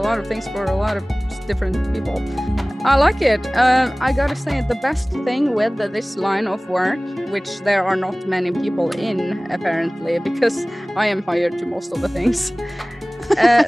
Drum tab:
CC |------------------------------------------------|------------------------------------------------|------------------------------------------------|------------------------------------------------|
HH |x--x--x--x--x--x--x-----x--x--x--x--x--x--x-----|x--x--x--x--x--x--x-----x--x--x--x--x--x--x-----|x--x--x--x--x--x--o-----x--x--x--x--x--x--x-x-x-|------------------------------------------------|
CP |------------------------x-----------------------|------------------------x-----------------------|------------------------x-----x-----------------|------------------------------------------------|
BD |------------------o-----------o-----------o-----|o--------o-----------o-----------o--------------|------------------o-----------o-----------o-----|------------------------------------------------|

CC |------------------------------------------------|------------------------------------------------|------------------------------------------------|x-----------------------------------------------|
HH |------------------------------------------------|------------------------------------------------|------------------------------------------------|x--x--x--x--x--x--x--x--x--x--x--x--x--------x--|
CP |------------------------------------------------|------------------------------------------------|------------------------------------------------|------------------------x-----------------------|
BD |------------------------------------------------|------------------------------------------------|------------------------------------------------|------------------------------------------------|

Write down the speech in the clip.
lot of things for a lot of different people Mhm. I like it. Uh, I gotta say, the best thing with this line of work, which there are not many people in apparently, because I am hired to most of the things. Uh,